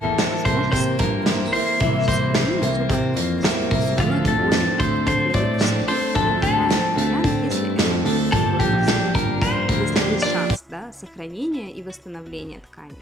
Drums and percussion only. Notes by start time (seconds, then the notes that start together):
0.18 snare, closed hi-hat
0.45 kick, closed hi-hat
0.72 kick, closed hi-hat
0.99 kick, closed hi-hat
1.26 snare, closed hi-hat
1.53 open hi-hat
1.80 kick, closed hi-hat
2.08 kick, closed hi-hat
2.34 snare, closed hi-hat
2.63 closed hi-hat
2.90 kick, closed hi-hat
3.17 closed hi-hat
3.44 snare, closed hi-hat
3.71 kick, open hi-hat
3.98 kick, closed hi-hat
4.25 kick, closed hi-hat
4.52 snare, closed hi-hat
4.80 kick, closed hi-hat
5.07 kick, closed hi-hat
5.34 kick, closed hi-hat
5.61 snare, closed hi-hat
5.88 open hi-hat
6.15 kick, closed hi-hat
6.42 kick, closed hi-hat
6.70 snare, closed hi-hat
6.98 closed hi-hat
7.24 kick, closed hi-hat
7.51 closed hi-hat
7.79 snare, closed hi-hat
8.06 open hi-hat
8.33 kick, closed hi-hat
8.60 kick, closed hi-hat
8.88 snare, closed hi-hat
9.15 kick, closed hi-hat
9.42 kick, closed hi-hat
9.69 kick, closed hi-hat
9.96 snare, closed hi-hat
10.23 open hi-hat
10.50 kick, closed hi-hat